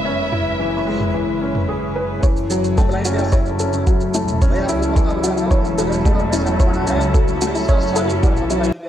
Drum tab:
SH |----------------|xxxxxxxxxxxxxxxx|xxxxxxxxxxxxxxxx|xxxxxxxxxxxxxxxx|
T2 |--o----o---o----|----------------|----------------|----------------|
BD |----------------|o---o---o---o---|o---o---o---o---|o---o---o---o---|